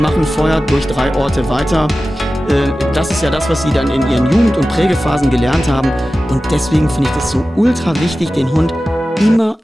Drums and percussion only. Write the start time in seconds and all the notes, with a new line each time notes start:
0.07 kick, closed hi-hat
0.23 closed hi-hat
0.38 closed hi-hat
0.53 closed hi-hat
0.68 kick, snare, closed hi-hat
0.83 closed hi-hat
0.99 closed hi-hat
1.14 closed hi-hat
1.29 kick, closed hi-hat
1.44 closed hi-hat
1.59 closed hi-hat
1.75 closed hi-hat
1.90 kick, snare, closed hi-hat
2.05 closed hi-hat
2.20 closed hi-hat
2.35 closed hi-hat
2.50 kick, closed hi-hat
2.65 closed hi-hat
2.81 closed hi-hat
2.95 closed hi-hat
3.10 kick, snare, closed hi-hat
3.26 closed hi-hat
3.41 closed hi-hat
3.56 closed hi-hat
3.71 kick, closed hi-hat
3.87 closed hi-hat
4.02 closed hi-hat
4.17 closed hi-hat
4.32 kick, snare, closed hi-hat
4.47 closed hi-hat
4.62 closed hi-hat
4.78 closed hi-hat
4.93 kick, closed hi-hat
5.08 closed hi-hat
5.24 closed hi-hat
5.38 closed hi-hat
5.53 kick, snare, closed hi-hat
5.68 closed hi-hat
5.83 closed hi-hat
5.99 closed hi-hat
6.14 kick, closed hi-hat
6.29 closed hi-hat
6.44 closed hi-hat
6.60 closed hi-hat
6.74 kick, closed hi-hat, high tom
6.90 closed hi-hat, mid tom
7.05 mid tom, open hi-hat
7.20 closed hi-hat, floor tom
7.35 kick
7.95 snare
8.56 kick
8.86 kick
9.17 snare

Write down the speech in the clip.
machen Feuer durch drei Orte weiter. Äh, das ist ja das, was sie dann in ihren Jugend- und Prägephasen gelernt haben. Und deswegen finde ich das so ultra wichtig, den Hund immer,